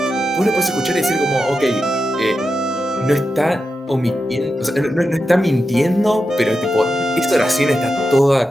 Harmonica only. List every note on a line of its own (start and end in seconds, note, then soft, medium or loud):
0.00 0.13 D5 loud
0.12 0.40 G5 medium
0.40 0.48 F#5 medium
0.46 0.69 G5 loud
0.68 1.02 F#5 loud
1.03 1.45 G5 loud
1.45 1.60 F5 loud
1.58 1.81 D#5 medium
1.82 2.18 E5 medium
2.16 2.37 C5 medium
2.38 3.25 E5 medium
6.30 6.67 D#5 medium
6.65 7.42 F5 medium
7.40 7.76 D#5 medium
7.74 8.19 F5 medium